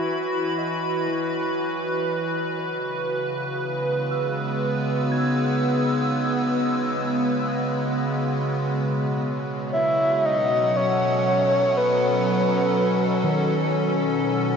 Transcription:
0.00 2.59 E3 medium
0.00 14.57 F#3 medium
0.00 2.58 E4 medium
0.00 4.50 F#4 medium
0.00 11.04 B4 medium
0.00 3.97 B5 medium
0.58 2.79 D#5 medium
1.08 3.91 E3 medium
2.59 8.70 C#3 medium
2.59 5.44 B4 medium
3.23 8.69 G#3 medium
3.52 11.13 B3 medium
4.10 5.32 F#4 soft
4.10 8.69 E6 medium
4.10 5.32 E6 medium
5.11 7.99 D#4 soft
5.11 7.99 G#6 medium
8.71 14.57 B2 loud
9.25 14.57 F#3 medium
9.60 14.57 F#5 medium
9.72 12.55 C#5 medium
9.72 10.27 E5 loud
9.88 14.57 C#4 medium
9.96 14.57 A4 medium
10.26 10.78 D#5 loud
10.76 11.79 C#5 medium
11.77 13.26 B4 medium
13.24 14.57 D#3 medium

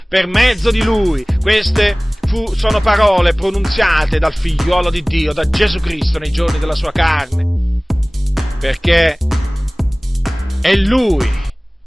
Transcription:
0.34 0.50 G1 loud
0.34 kick loud
0.34 crash loud
0.34 shaker medium
0.47 closed hi-hat medium
0.47 shaker medium
0.58 0.82 G1 medium
0.58 open hi-hat medium
0.58 shaker medium
0.70 closed hi-hat medium
0.70 shaker medium
0.82 kick loud
0.82 snare medium
0.82 clap loud
0.82 shaker medium
0.94 1.17 E1 loud
0.94 closed hi-hat medium
0.94 shaker medium
1.05 open hi-hat medium
1.05 shaker medium
1.18 closed hi-hat medium
1.18 shaker medium
1.29 1.53 D2 loud
1.29 kick loud
1.29 shaker medium
1.41 closed hi-hat medium
1.41 shaker medium
1.53 open hi-hat medium
1.53 shaker soft
1.65 1.90 D2 medium
1.65 closed hi-hat medium
1.65 shaker medium
1.76 kick loud
1.76 snare medium
1.76 clap loud
1.76 shaker medium
1.89 2.12 E1 medium
1.89 closed hi-hat medium
1.89 shaker medium
2.00 open hi-hat medium
2.00 shaker soft
2.12 closed hi-hat medium
2.12 shaker medium
2.23 2.39 F1 loud
2.23 kick loud
2.23 shaker medium
2.36 closed hi-hat medium
2.36 shaker medium
2.47 2.71 F1 medium
2.47 open hi-hat medium
2.47 shaker medium
2.59 closed hi-hat medium
2.59 shaker medium
2.71 kick loud
2.71 snare medium
2.71 clap loud
2.71 shaker medium
2.83 3.06 C2 loud
2.83 closed hi-hat medium
2.83 shaker medium
2.94 open hi-hat medium
2.94 shaker medium
3.07 closed hi-hat medium
3.07 shaker medium
3.18 3.42 A1 loud
3.18 kick loud
3.18 shaker medium
3.31 closed hi-hat medium
3.31 shaker medium
3.42 open hi-hat medium
3.42 shaker soft
3.54 3.79 A1 medium
3.54 closed hi-hat medium
3.54 shaker medium
3.65 kick loud
3.65 snare medium
3.65 clap loud
3.65 shaker medium
3.78 3.85 F1 medium
3.78 closed hi-hat medium
3.78 shaker medium
3.89 4.20 F1 loud
3.89 open hi-hat medium
3.89 shaker soft
4.01 closed hi-hat medium
4.01 shaker medium
4.12 kick loud
4.12 shaker medium
4.25 closed hi-hat medium
4.25 shaker medium
4.36 4.60 F1 medium
4.36 open hi-hat medium
4.36 shaker medium
4.49 closed hi-hat medium
4.49 shaker medium
4.60 kick loud
4.60 snare medium
4.60 clap loud
4.60 shaker medium
4.72 4.95 E1 loud
4.72 closed hi-hat medium
4.72 shaker medium
4.83 open hi-hat medium
4.83 shaker medium
4.96 closed hi-hat medium
4.96 shaker medium
5.07 5.31 C2 loud
5.07 kick loud
5.07 shaker medium
5.19 closed hi-hat medium
5.19 shaker medium
5.31 open hi-hat medium
5.31 shaker soft
5.43 5.68 C2 medium
5.43 closed hi-hat medium
5.43 shaker medium
5.54 kick loud
5.54 snare medium
5.54 clap loud
5.54 shaker medium
5.67 5.90 A1 medium
5.67 closed hi-hat medium
5.67 shaker medium
5.78 open hi-hat medium
5.78 shaker soft
5.90 closed hi-hat medium
5.90 shaker medium
6.01 6.17 A#1 loud
6.01 kick loud
6.01 shaker medium
6.14 closed hi-hat medium
6.14 shaker medium
6.25 6.49 A#1 medium
6.25 open hi-hat medium
6.25 shaker medium
6.38 closed hi-hat medium
6.38 shaker medium
6.49 kick loud
6.49 snare medium
6.49 clap loud
6.49 shaker medium
6.61 6.84 G1 loud
6.61 closed hi-hat medium
6.61 shaker medium
6.72 open hi-hat medium
6.72 shaker medium
6.85 closed hi-hat medium
6.85 shaker medium
6.95 7.20 F2 loud
6.95 kick loud
6.95 shaker medium
7.08 closed hi-hat medium
7.08 shaker medium
7.20 open hi-hat medium
7.20 shaker soft
7.32 7.57 F2 medium
7.32 closed hi-hat medium
7.32 shaker medium
7.56 7.79 A#1 medium
7.90 8.06 G1 loud
7.90 kick loud
7.90 shaker medium
8.03 closed hi-hat medium
8.03 shaker medium
8.14 8.38 G1 medium
8.14 open hi-hat medium
8.14 shaker medium
8.26 closed hi-hat medium
8.26 shaker medium
8.38 kick loud
8.38 snare medium
8.38 clap loud
8.38 shaker medium
8.50 8.73 E1 loud
8.50 closed hi-hat medium
8.50 shaker medium
8.61 open hi-hat medium
8.61 shaker medium
8.74 closed hi-hat medium
8.74 shaker medium
8.85 9.09 D2 loud
8.85 kick loud
8.85 shaker medium
8.97 closed hi-hat medium
8.97 shaker medium
9.09 open hi-hat medium
9.09 shaker soft
9.21 9.46 D2 medium
9.21 closed hi-hat medium
9.21 shaker medium
9.32 kick loud
9.32 snare medium
9.32 clap loud
9.32 shaker medium
9.44 9.68 G1 medium
9.44 closed hi-hat medium
9.44 shaker medium
9.56 open hi-hat medium
9.56 shaker soft
9.68 closed hi-hat medium
9.68 shaker medium
9.79 9.95 F1 loud
9.79 kick loud
9.79 shaker medium
9.92 closed hi-hat medium
9.92 shaker medium
10.03 10.27 F1 medium
10.03 open hi-hat medium
10.03 shaker medium
10.15 closed hi-hat medium
10.15 shaker medium
10.26 kick loud
10.26 snare medium
10.26 clap loud
10.26 shaker medium
10.39 10.62 C2 loud
10.39 closed hi-hat medium
10.39 shaker medium
10.50 open hi-hat medium
10.50 shaker medium
10.63 closed hi-hat medium
10.63 shaker medium
10.74 10.98 A1 loud
10.74 kick loud
10.74 shaker medium
10.86 closed hi-hat medium
10.86 shaker medium
10.98 open hi-hat medium
10.98 shaker soft
11.10 11.35 A1 medium
11.10 closed hi-hat medium
11.10 shaker medium
11.21 kick loud
11.21 snare medium
11.21 clap loud
11.21 shaker medium
11.33 11.41 F1 medium
11.33 closed hi-hat medium
11.33 shaker medium
11.45 11.50 F1 loud
11.45 open hi-hat medium
11.45 shaker soft

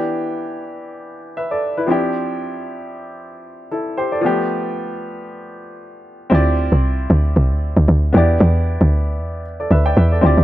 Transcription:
0.00 1.83 E3 medium
0.00 1.84 B3 medium
0.00 1.85 D4 medium
0.00 1.34 G4 medium
1.37 1.50 B4 medium
1.37 1.50 E5 medium
1.51 1.76 A4 medium
1.51 1.76 D5 medium
1.77 1.89 E4 medium
1.77 2.02 B4 medium
1.87 3.92 F3 medium
1.87 3.93 C4 medium
1.87 3.93 D4 medium
1.87 3.68 E4 medium
1.91 3.69 G4 medium
3.71 3.96 E4 medium
3.71 3.96 A4 medium
3.97 4.11 G4 medium
3.97 4.11 C5 medium
4.12 4.37 A4 medium
4.12 4.36 D5 medium
4.21 6.27 F3 medium
4.21 6.28 A3 medium
4.21 6.29 B3 medium
4.26 6.29 G4 medium
6.30 6.70 D2 loud
6.30 8.10 C4 medium
6.30 8.10 E4 medium
6.30 8.11 F4 medium
6.30 8.12 G4 medium
6.35 8.12 D5 medium
6.72 7.08 C2 medium
7.10 7.34 D2 loud
7.36 7.52 C2 medium
7.50 7.75 D2 medium
7.77 7.88 D2 medium
7.88 8.13 D2 medium
8.13 8.39 E2 loud
8.13 9.41 B3 medium
8.13 9.42 D4 medium
8.13 9.43 E4 medium
8.13 9.43 G4 medium
8.18 9.44 D5 medium
8.40 8.78 E2 loud
8.81 9.20 D2 loud
9.19 9.68 E2 loud
9.60 9.71 A4 medium
9.60 9.71 D5 medium
9.71 9.95 D2 medium
9.71 9.85 B4 medium
9.71 9.85 E5 medium
9.86 9.97 D5 medium
9.86 9.97 G5 medium
9.97 10.21 E2 loud
9.97 10.11 B4 medium
9.97 10.11 E5 medium
10.12 10.37 A4 medium
10.12 10.25 D5 medium
10.21 10.37 D2 loud
10.21 10.44 C4 medium
10.21 10.44 E4 medium
10.21 10.44 F4 medium
10.21 10.44 G4 medium
10.26 10.44 D5 medium
10.37 10.44 D2 medium

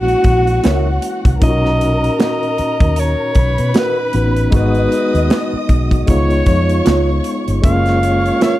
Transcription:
0.00 0.14 A#1 medium
0.00 1.39 E3 medium
0.00 1.37 G#3 medium
0.00 1.37 A#3 medium
0.00 1.38 C#4 medium
0.00 4.49 C#4 medium
0.00 1.42 E4 medium
0.00 1.00 F#4 loud
0.00 1.38 F#4 medium
0.00 1.38 F#5 medium
0.08 closed hi-hat soft
0.24 0.58 A#1 loud
0.24 kick medium
0.24 closed hi-hat medium
0.47 closed hi-hat medium
0.64 0.98 C#2 loud
0.64 0.87 E4 medium
0.64 0.87 A#4 medium
0.64 0.87 C#5 medium
0.64 snare loud
0.64 closed hi-hat medium
1.02 closed hi-hat medium
1.25 1.39 C2 loud
1.25 kick loud
1.25 closed hi-hat medium
1.40 2.08 B1 loud
1.40 4.09 A#2 medium
1.40 6.05 D#3 medium
1.40 4.09 C#4 medium
1.40 4.10 D#4 medium
1.40 4.50 D#4 medium
1.40 1.50 F4 medium
1.40 3.32 A#4 medium
1.40 2.16 D#5 loud
1.40 3.32 A#5 loud
1.40 kick loud
1.40 closed hi-hat medium
1.49 4.14 F#4 medium
1.65 snare soft
1.81 closed hi-hat medium
2.04 closed hi-hat soft
2.19 2.42 F#4 medium
2.19 2.42 A#4 medium
2.19 2.43 D#5 medium
2.19 3.01 D#5 loud
2.19 snare loud
2.19 closed hi-hat medium
2.43 closed hi-hat soft
2.58 muted fingered electric bass stroke soft
2.58 closed hi-hat medium
2.80 3.14 D#2 medium
2.80 kick loud
2.80 closed hi-hat medium
2.96 3.76 C#5 loud
2.96 closed hi-hat medium
3.35 3.55 B1 medium
3.35 4.50 B4 medium
3.35 4.50 B5 medium
3.35 kick medium
3.35 closed hi-hat medium
3.58 3.73 B2 loud
3.58 closed hi-hat medium
3.74 3.97 F#4 medium
3.74 3.98 A#4 medium
3.74 4.50 B4 medium
3.74 3.98 D#5 medium
3.74 snare loud
3.74 closed hi-hat medium
4.13 4.47 A1 medium
4.13 4.51 B3 soft
4.13 4.52 C#4 soft
4.13 4.52 D#4 soft
4.13 4.53 F#4 medium
4.13 closed hi-hat medium
4.36 closed hi-hat medium
4.51 4.86 G#1 loud
4.51 6.04 G#3 medium
4.51 6.07 G#3 medium
4.51 6.05 B3 medium
4.51 6.05 D#4 medium
4.51 6.07 F#4 medium
4.51 6.06 F#4 medium
4.51 6.05 D#5 medium
4.51 6.05 D#6 medium
4.51 kick loud
4.51 closed hi-hat medium
4.56 5.67 B4 loud
4.75 closed hi-hat soft
4.92 closed hi-hat medium
5.15 5.28 D#2 medium
5.15 closed hi-hat soft
5.30 5.53 F#4 medium
5.30 5.53 B4 medium
5.30 5.54 D#5 medium
5.30 snare loud
5.30 closed hi-hat medium
5.53 muted fingered electric bass stroke soft
5.69 6.02 B1 medium
5.69 kick medium
5.69 closed hi-hat medium
5.91 kick medium
5.91 closed hi-hat soft
6.06 6.41 C#2 loud
6.06 7.62 C#3 medium
6.06 7.60 G#3 medium
6.06 7.60 B3 medium
6.06 7.62 B3 medium
6.06 7.61 D#4 medium
6.06 7.62 F4 medium
6.06 7.61 F4 medium
6.06 7.61 C#5 medium
6.06 7.22 C#5 loud
6.06 7.61 C#6 medium
6.06 kick medium
6.06 closed hi-hat medium
6.30 closed hi-hat soft
6.46 6.80 F2 medium
6.46 kick medium
6.46 closed hi-hat medium
6.69 closed hi-hat medium
6.85 7.19 C#2 medium
6.85 7.08 F4 medium
6.85 7.09 B4 medium
6.85 7.09 C#5 medium
6.85 snare loud
6.85 closed hi-hat medium
7.24 closed hi-hat medium
7.48 7.62 G1 medium
7.48 closed hi-hat medium
7.62 8.30 F#1 loud
7.62 8.60 F#3 medium
7.62 8.60 G#3 medium
7.62 8.60 A#3 medium
7.62 8.60 C#4 medium
7.62 8.60 F4 medium
7.62 8.60 C#5 medium
7.62 8.38 F5 loud
7.62 8.60 C#6 loud
7.62 kick loud
7.62 closed hi-hat medium
7.86 snare soft
7.86 closed hi-hat soft
8.03 closed hi-hat medium
8.26 closed hi-hat soft
8.41 8.60 F4 medium
8.41 8.60 A#4 medium
8.41 8.60 C#5 medium
8.41 8.60 F5 loud
8.41 snare loud
8.41 closed hi-hat medium

